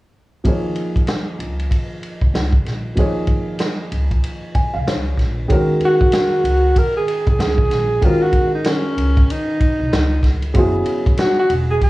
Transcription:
0.44 D#2 F3 A#3 D#4 G#4, kick, ride
0.48 C#5
0.75 ride
0.96 kick, ride
1.07 snare, hi-hat pedal, ride
1.39 C#2, ride
1.59 ride
1.71 kick, ride
2.03 ride
2.21 C2, kick
2.34 C#2, snare, hi-hat pedal, ride
2.53 kick
2.65 A#1, snare, ride
2.96 D#2 F3 A#3 D#4 G#4, kick, ride
3.00 C#5
3.27 kick, ride
3.59 snare, hi-hat pedal, ride
3.92 C#2, ride
4.11 kick, ride
4.24 ride
4.55 G#5, kick, ride
4.74 C2 F5
4.87 C#2 C#5, snare, hi-hat pedal, ride
5.17 A#1, kick, snare, ride
5.48 D#2 D#3 G#3 C#4 F#4, kick, ride
5.52 A#4
5.81 ride
5.85 F#4
6.01 kick
6.12 snare, hi-hat pedal, ride
6.44 C#2, ride
6.76 A#4, kick, ride
6.97 G#4
7.08 ride
7.27 C2 G#4, kick, ride
7.39 C#2, snare, hi-hat pedal, ride
7.58 kick
7.71 A#1, snare, ride
8.02 D#2 D#3 G#3 C#4 F4 F#4, kick, ride
8.06 A#4
8.23 F#4
8.33 kick, ride
8.55 D#4
8.65 C#4, snare, hi-hat pedal, ride
8.97 C#2, ride
9.17 kick, ride
9.30 D#4, ride
9.60 kick, ride
9.79 C2
9.92 C#2, snare, hi-hat pedal, ride
10.23 C#2, kick, snare, ride
10.42 ride
10.54 F#1 C#3 F#3 B3 E4, kick, ride
10.59 G#4
10.85 ride
11.06 kick, ride
11.17 F#4, snare, hi-hat pedal, ride
11.40 F#4
11.50 E1, ride
11.71 G#4
11.81 G#4, kick, ride

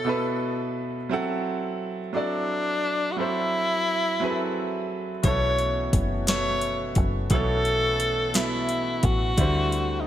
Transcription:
Already playing: B2 B3 E4 A4 C#5
0.05 B2 B3 E4 A4
0.09 B4
1.09 F#3 C4 E4 A4 F#5
2.13 F#3 C4 D4 E4 A4 D5
3.12 F#4
3.17 F#3 C4 E4 A4 C5
4.20 F#3 C4 E4 G#4 B4
4.30 A4
5.23 B1 B2 E3 A3 B3 C#4 E4 F#4 C#5, kick, closed hi-hat
5.27 A4 C#5
5.58 closed hi-hat
5.93 F#1, kick, closed hi-hat
6.27 B2 B3 E4 A4 C#5 E5, snare, closed hi-hat
6.61 closed hi-hat
6.95 F#1, kick, closed hi-hat
7.30 B1 B2 B3 E4 A4, kick, closed hi-hat
7.35 C#5
7.65 closed hi-hat
8.00 closed hi-hat
8.34 B2 B3 E4 A4, snare, closed hi-hat
8.38 E5
8.69 closed hi-hat
9.03 A1 F#4, kick, closed hi-hat
9.37 D2 D3 G3 A3 C4 E4 C5, kick, closed hi-hat
9.72 closed hi-hat
10.00 D#4

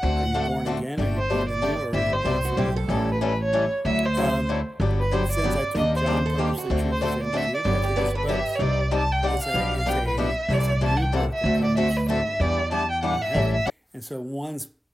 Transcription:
Already playing: F#5
0.03 D2 D3 A3 C4 F#4 A4
0.34 D3 A3 C4 F#4 A4
0.65 D3 A3 C4 F#4 A4
0.98 G1 G3 A3 D4 G4 D5
1.18 C5
1.30 G3 A3 D4 G4 D5
1.49 D5
1.62 G3 A3 D4 G4 D5
1.93 G1 C3 G3 C4 E4 G4 E5
2.13 C5
2.25 C2 C3 G3 C4 E4 G4
2.45 F#4
2.57 B1 C3 G3 C4 E4 G4
2.76 A4
2.88 A1 E3 G3 C#4 E4 A4
3.12 B4
3.21 E3 G3 C#4 E4 A4 B4
3.43 C#5
3.53 E3 G3 C#4 E4 A4
3.85 D2 D3 F#3 A3 E4 F#4 A4 E5
4.06 C5
4.17 D3 F#3 A3 E4 F#4 A4
4.49 D3 F#3 A3 E4 F#4 A4
4.80 G1 D3 F#3 B3 D4 G4
5.00 B4
5.12 D3 F#3 B3 D4 G4 C5
5.32 D5
5.43 D3 F#3 B3 D4 G4
5.75 D#2 D#3 G3 A#3 D4 G4 D#5
5.96 C5
6.07 D#3 G3 A#3 D4 G4
6.26 A4
6.39 D#3 G3 A#3 D4 G4
6.58 F#4
6.70 D2 D3 A3 C4 F#4 A4
6.92 C5
7.01 D3 A3 C4 F#4 A4 C5
7.24 D5
7.33 D3 A3 C4 F#4 A4 E5
7.55 D5
7.65 G1 D3 F#3 B3 D4 G4
7.84 G4
7.96 D3 F#3 B3 D4 G4 B4
8.15 A4 B4
8.28 D3 F#3 B3 D4 G4 E5
8.56 C2 C3 G3 C4 C#5
8.60 D#4 G4 D5
8.91 C3 G3 C4 D#4 G4 D5 A5
9.12 G5
9.23 C3 G3 C4 D#4 G4 D5 F#5
9.44 F5
9.54 B1 B2 F3 B3 D4 G4 B4
9.76 F5
9.86 B2 F3 B3 D4 G4 B4 G5
10.08 B4
10.17 B2 F3 B3 D4 G4 B4 E5
10.49 C2 C3 E3 G3 C4 E4 A4
10.53 D5
10.81 C3 E3 G3 C4 E4 A4 A5
10.97 F#5
11.02 G5
11.13 C3 E3 G3 C4 E4 A4 F#5
11.33 E5
11.44 D2 D3 A3 C4 F#4 A4
11.65 D5
11.76 D3 A3 C4 F#4 A4 E5
11.97 B4
12.08 D3 A3 C4 F#4 A4 E5
12.39 E2 E3 G3 B3 D4 E4 G4 B4 D5
12.71 E3 G3 B3 D4 E4 G4 B4 A5
12.91 G5
13.03 E3 G3 B3 D4 E4 G4 B4 F#5
13.22 E5
13.35 A1 E3 G3 C#4 E4 A4
13.54 E5
13.66 B1 E3 G3 C#4 E4 F#5

